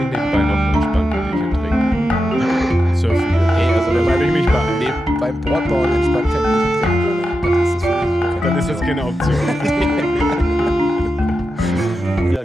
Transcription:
Already playing: balafon D3 E4, cello C4
0.05 calabash click
0.15 cello D4, calabash click
0.25 calabash thump
0.34 upright bass D2, cello G3, balafon D4, calabash click
0.44 calabash click
0.64 calabash click
0.73 cello A3, balafon D4 A#5, calabash thump
0.83 calabash click
0.93 upright bass D2
1.12 cello G3, balafon G4, calabash click
1.22 calabash thump
1.32 cello F3, balafon D4
1.41 calabash click
1.51 upright bass D2, cello A3, calabash click
1.71 balafon A3, cello C4, calabash thump
1.81 calabash click
1.91 upright bass D3, cello A#3
2.10 upright bass F2, balafon F3, cello A3, calabash thump, calabash click
2.31 cello C4, balafon G4, calabash click
2.50 calabash click
2.61 calabash thump, calabash click
2.70 upright bass F2, balafon F4
2.80 calabash click
2.90 calabash click
3.09 cello D4, balafon F4 D5, calabash thump, calabash click
3.19 calabash click
3.29 upright bass F2, cello E4, calabash click
3.39 calabash click
3.49 balafon A#4, calabash click
3.59 calabash thump, calabash click
3.69 balafon F4, calabash click
3.78 calabash click
3.88 upright bass F2, cello F4
3.98 calabash click
4.08 balafon C4, calabash thump, calabash click
4.17 calabash click
4.27 upright bass F3
4.47 upright bass D2, balafon D3, cello A4, calabash thump, calabash click
4.68 balafon E4, calabash click
4.86 calabash click
4.96 calabash thump, calabash click
5.06 upright bass D2, balafon D4
5.16 calabash click
5.26 calabash click
5.45 cello D4, balafon D4 A#4, calabash thump, calabash click
5.55 calabash click
5.65 upright bass D2, cello F4, calabash click
5.75 calabash click
5.84 balafon G4, calabash click
5.95 calabash thump, calabash click
6.04 balafon D4, calabash click
6.14 calabash click
6.24 upright bass D2, cello A4
6.34 calabash click
6.44 balafon A3, calabash thump, calabash click
6.54 calabash click
6.64 upright bass D3
6.83 upright bass F2, balafon F3, cello F4, calabash thump, calabash click
7.03 balafon G4, calabash click
7.24 calabash click
7.33 calabash thump, calabash click
7.43 upright bass F2, balafon F4, cello F4
7.53 calabash click
7.63 calabash click
7.82 balafon F4 D5, cello G4, calabash thump, calabash click
7.93 calabash click
8.02 upright bass F2, cello F4, calabash click
8.12 calabash click
8.22 balafon A#4, calabash click
8.32 calabash thump, calabash click
8.41 balafon F3, cello E4, calabash click
8.52 calabash click
8.61 upright bass F2
8.71 calabash click
8.81 balafon C4, calabash thump, calabash click
8.91 calabash click
9.01 upright bass F3
9.20 upright bass D2, balafon D3, calabash thump, calabash click
9.41 cello D4, balafon E4
9.60 cello D4, calabash click
9.70 calabash thump
9.80 upright bass D2, balafon D4
9.90 calabash click
10.02 cello F4
10.10 calabash click
10.19 balafon D4 A#4, cello A4, calabash thump
10.30 calabash click
10.39 upright bass D2, cello F4
10.50 calabash click
10.59 balafon G4, calabash click
10.70 calabash thump
10.79 balafon D4
10.89 calabash click
10.99 upright bass D2
11.19 balafon A3, calabash thump
11.29 calabash click
11.39 upright bass D3
11.49 calabash click
11.59 upright bass F2, cello F2, balafon F3
11.78 cello A2, balafon F4
11.99 cello G2
12.17 upright bass F2, cello F2, balafon F4

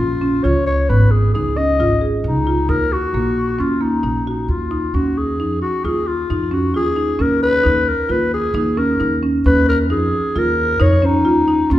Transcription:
Already playing: marimba F4
0.00 upright bass A#1, clarinet F4
0.21 marimba C#4
0.44 upright bass C#2, marimba F4, clarinet C#5
0.66 clarinet C#5
0.89 upright bass G#1, marimba B3, clarinet B4
1.11 clarinet G#4
1.34 upright bass C#2, marimba D#4, clarinet G#4
1.57 marimba C#4, clarinet D#5
1.80 upright bass G#1, marimba F4
2.01 marimba G#4
2.24 upright bass C#2, clarinet D#4
2.47 marimba F4
2.69 upright bass D#2, marimba D#4, clarinet A#4
2.92 clarinet F#4
3.14 upright bass A#1, marimba A#3
3.59 upright bass D#2, marimba C#4, clarinet F4
3.81 marimba A#3, clarinet D#4
4.03 upright bass A#1, marimba D#4
4.27 clarinet D#4, marimba F#4
4.48 upright bass D#2, clarinet F4
4.71 marimba D#4
4.94 upright bass D#2, marimba C#4, clarinet F#4
5.18 clarinet G#4
5.39 upright bass F2, marimba D#4
5.62 clarinet F#4
5.84 upright bass D#2, marimba F4, clarinet G#4
6.07 clarinet F4
6.30 upright bass F2, marimba D#4
6.51 marimba C#4, clarinet F#4
6.74 upright bass D#2, marimba F4, clarinet G#4
6.97 marimba D#4
7.19 upright bass D#2, marimba C#4, clarinet A#4
7.43 clarinet B4
7.64 upright bass D#2, marimba D#4
7.88 clarinet A#4
8.09 upright bass D#2, marimba F4, clarinet B4
8.34 clarinet G#4
8.54 upright bass D#2, marimba D#4
8.77 marimba C#4, clarinet A#4
9.00 upright bass D#2, marimba D#4
9.23 marimba C#4
9.46 upright bass D#2, marimba C#4, clarinet B4
9.69 clarinet A#4
9.90 upright bass F2, marimba D#4, clarinet G#4
10.36 upright bass D#2, marimba F4, clarinet A#4
10.80 upright bass F2, marimba D#4, clarinet C#5
11.02 marimba C#4, clarinet D#4
11.25 upright bass D#2, marimba F4
11.48 marimba D#4
11.70 upright bass D#2, marimba C#4, clarinet F4

